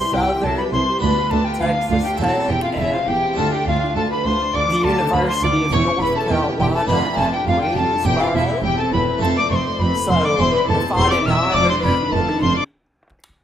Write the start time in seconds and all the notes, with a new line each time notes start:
Already playing: C2 C4 E4 G4 C5 C6
0.00 G4
0.13 C2 E4 G4 G5
0.28 G4
0.42 C2 E4 A4 A5
0.58 G4 B4 B5
0.71 C2 E4 C5 C6
0.89 G4
0.99 D2 B3 D4 F4 B4 B5
1.03 D2
1.17 F4
1.31 D2 D4 A4 A5
1.45 F4 G4 G5
1.60 D2 D4 F4 F5
1.75 F4
1.88 D2 D4 F4 F5
2.04 F4 G4 G5
2.15 C4 E4 A4
2.19 E1 E2 E4 A5
2.35 C4
2.48 E1 E2 E4 G4 G5
2.62 C4 F4 F5
2.77 E1 E2 E4 E5
2.92 C4 F4 F5
3.07 E1 E2 E4 G4 G5
3.23 C4
3.33 D2 A3 D4 F4 A4
3.38 D2 F4 A5
3.52 D4 G4 G5
3.66 D2 F4 F5
3.82 D4
3.95 D2 F4 A4 A5
4.10 D4 B4 B5
4.24 D2 F4 C5 C6
4.41 D4
4.53 D2 F4 D5 D6
4.71 D4
4.83 D2 F4 A4 A5
4.99 D4
5.13 D2 F4 B4 B5
5.28 D4 C5 C6
5.42 D2 F4 D5 D6
5.57 D4
5.70 E1 E2 C#4 E4 G4 C#5 C#6
5.86 C#4
6.00 E1 E2 E4 B4 B5
6.15 C#4 A4 A5
6.30 E1 E2 E4 G4 G5
6.44 C#4
6.59 E1 E2 E4 G4 G5
6.74 C#4 A4 A5
6.85 F1 A3 D4 F4 B4 B5
6.89 F2 F4 B5
7.04 D4
7.18 F1 F2 F4 A4 A5
7.33 D4 G4 G5
7.46 F1 F2 F4 F5
7.62 D4 G4 G5
7.75 F1 F2 F4 A4 A5
7.92 D4
8.03 E1 E2 C4 G4 G5
8.07 E4
8.20 C4 F4 F5
8.34 E1 E2 E4 E5
8.50 C4
8.63 E1 E2 E4 G4 G5
8.77 C4 A4 A5
8.92 E1 E2 E4 B4 B5
9.07 C4
9.18 F1 F2 A3 C4 F4 A4 A5
9.23 F2 C4
9.36 A3 D5 D6
9.50 F1 F2 C4 C5 C6 C#6
9.56 C6
9.66 A3
9.79 F1 F2 C4 B4 B5
9.96 A3
10.09 F1 F2 C4 C5 C6
10.24 A3 D5 D6
10.37 E1 E2 C4 E4 G4 C5 C6
10.53 C4 B4 B5
10.67 E1 E2 E4 A4 A5
10.82 C4
10.95 E1 E2 E4 C5 C6
11.10 C4 D5 D6
11.25 E1 E2 E4 E5 E6 F6
11.30 E6
11.40 C4
11.51 F1 A3 D4 F4 D5 D6
11.56 F2
11.67 D4 C5 C6
11.82 F1 F2 F4 B4 B5
11.98 D4
12.12 F1 F2 F4 A4 A5
12.28 D4
12.41 F1 F2 F4 C5 C6
12.56 D4 D5 D6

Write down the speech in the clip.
Southern, Texas Tech, and the University of North Carolina at Greensboro. So the Fighting Irish will be